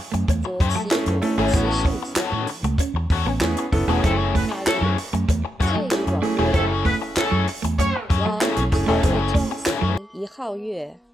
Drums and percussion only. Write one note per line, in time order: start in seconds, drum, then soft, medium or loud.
0.14 closed hi-hat medium
0.28 kick loud
0.28 closed hi-hat medium
0.60 kick loud
0.60 closed hi-hat medium
0.91 snare loud
0.91 clap medium
0.91 closed hi-hat medium
1.06 closed hi-hat medium
1.22 open hi-hat medium
1.53 kick loud
1.53 closed hi-hat medium
1.85 kick medium
1.85 open hi-hat medium
2.15 snare loud
2.15 clap loud
2.15 closed hi-hat loud
2.47 open hi-hat medium
2.64 closed hi-hat medium
2.78 kick loud
2.78 closed hi-hat medium
3.10 kick loud
3.10 open hi-hat medium
3.41 snare loud
3.41 clap medium
3.41 closed hi-hat medium
3.57 closed hi-hat medium
3.72 kick medium
3.72 open hi-hat medium
4.04 kick loud
4.04 closed hi-hat medium
4.35 kick medium
4.35 open hi-hat medium
4.66 snare loud
4.66 clap loud
4.66 closed hi-hat loud
4.98 open hi-hat medium
5.14 closed hi-hat medium
5.29 kick medium
5.29 closed hi-hat medium
5.61 kick loud
5.61 closed hi-hat medium
5.91 snare loud
5.91 clap medium
5.91 closed hi-hat medium
6.07 closed hi-hat medium
6.23 open hi-hat medium
6.54 kick loud
6.54 closed hi-hat medium
6.85 kick medium
6.85 open hi-hat medium
7.16 snare loud
7.16 clap loud
7.16 closed hi-hat loud
7.47 open hi-hat medium
7.64 closed hi-hat medium
7.79 kick medium
7.79 closed hi-hat medium
8.10 kick loud
8.10 closed hi-hat medium
8.41 snare loud
8.41 clap loud
8.41 closed hi-hat medium
8.56 closed hi-hat medium
8.72 kick medium
8.72 open hi-hat medium
9.03 kick loud
9.03 closed hi-hat medium
9.35 kick loud
9.35 open hi-hat medium
9.65 snare loud
9.65 clap medium
9.65 closed hi-hat loud